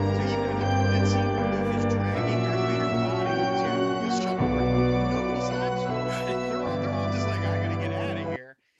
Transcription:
Already playing: G1 G2 G3 A#3 D4 G4 A#4 D5 G5 A#5
0.19 A#3 C4 D4 G4
0.60 G1 G2 G4 G5 G6
1.00 A#3 D4 G4
1.37 G1 G2 A#3 A#4
1.77 A#3 D4 G4
2.14 A#1 A#2 E3 F#3 C#4 F#4 E5 F#5 E6
2.35 F#3
2.52 F#3 A#3 C#4 F#4
2.72 C#4
2.90 A#1 A#2 A#3 C#5
3.08 F#3
3.26 E3 F#3 C#4 F#4 G5 G6
3.46 F#3
3.64 A#1 A#2 A#3 F#5 F#6
3.82 C#4
4.01 F#3 A#3 C#4 F#4 G6
4.12 F#6
4.20 F#3 E6
4.30 F#6
4.38 B1 B2 D3 B3 B4 D5 D6
4.59 F#3
4.77 F#3 B3 F#4
4.94 F#3
5.13 B1 B2 D3
5.34 F#3
5.51 F#3 B3 F#4 F#5 F#6
5.72 F#3
5.88 B1 B2 D3 E5 E6
6.11 F#3
6.29 F#3 B3 F#4
6.48 F#3
6.64 G1 G2 E3 B4 D5 E5 D6
6.87 G3
7.04 B3 E4
7.24 G3
7.44 G1 G2 E3 E4
7.63 G3
7.82 B3 E4 C#5 C#6
8.05 G3
8.24 G1 G2 E3 B4 E5 B5

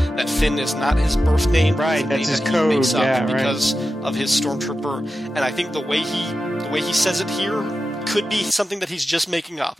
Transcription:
Already playing: A3 D4 F4 C5
0.37 D1
0.90 A1
1.12 D1
1.22 D2
1.44 A1
1.54 G2
1.75 D4
5.16 A3 D4 F4 C5

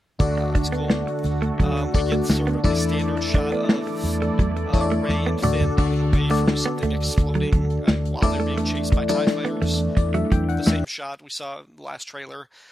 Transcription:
0.19 D2 D3 A3 D4 F#4 A4 D5, kick, closed hi-hat
0.38 muted clean electric guitar stroke, closed hi-hat
0.55 D4, kick, closed hi-hat
0.72 B3, closed hi-hat
0.90 B3, snare
1.07 muted clean electric guitar stroke, closed hi-hat
1.24 D2, closed hi-hat
1.42 A3, closed hi-hat
1.60 D2 F#3, kick, closed hi-hat
1.77 muted clean electric guitar stroke, closed hi-hat
1.94 D2 D4 F#4 A4 D5, kick, closed hi-hat
2.12 A3, closed hi-hat
2.29 D2, muted clean electric guitar stroke, snare
2.47 B3, closed hi-hat
2.64 E2 E3 A3 D4 E4 A4 D5, kick, closed hi-hat
2.82 closed hi-hat
2.99 closed hi-hat
3.17 muted clean electric guitar stroke, closed hi-hat
3.34 D4, kick, closed hi-hat
3.52 B3, closed hi-hat
3.69 B3, snare
3.87 muted clean electric guitar stroke, closed hi-hat
4.03 E2, closed hi-hat
4.22 A3, closed hi-hat
4.39 E2 F#3, kick, closed hi-hat
4.57 muted clean electric guitar stroke, closed hi-hat
4.73 E2 D4 E4 A4 C#5, kick, closed hi-hat
4.81 D5
4.91 A3, closed hi-hat
5.09 E2, muted clean electric guitar stroke, snare
5.26 B3
5.42 D2 D3 A3 D4 F#4 A4 D5, mid tom
5.61 floor tom
5.78 D2 D3 D4 F#4 A4 D5, kick, crash
5.96 closed hi-hat
6.13 muted clean electric guitar stroke, kick, closed hi-hat
6.30 A3 D4 F#4 A4 D5, closed hi-hat
6.47 muted clean electric guitar stroke, snare
6.66 B3, closed hi-hat
6.82 D2 A3, closed hi-hat
7.00 closed hi-hat
7.18 D2, muted clean electric guitar stroke, kick, closed hi-hat
7.35 F#3, closed hi-hat
7.52 D2 F#3, kick, closed hi-hat
7.70 closed hi-hat
7.87 D2, muted clean electric guitar stroke, snare
8.05 closed hi-hat
8.22 E2 E3 A3 D4 E4 A4 D5, kick, closed hi-hat
8.40 A3, closed hi-hat
8.57 A3, closed hi-hat
8.75 closed hi-hat
8.92 muted clean electric guitar stroke, kick, closed hi-hat
9.09 F#3 D4 E4 A4 D5, closed hi-hat
9.27 muted clean electric guitar stroke, snare
9.45 B3, closed hi-hat
9.62 E2 A3, closed hi-hat
9.80 closed hi-hat
9.97 E2 D5, muted clean electric guitar stroke, kick, closed hi-hat
10.14 F#3 E5, closed hi-hat
10.32 E2 F#3 G5, kick, closed hi-hat
10.49 F#5, closed hi-hat
10.66 E2 E5, muted clean electric guitar stroke, snare

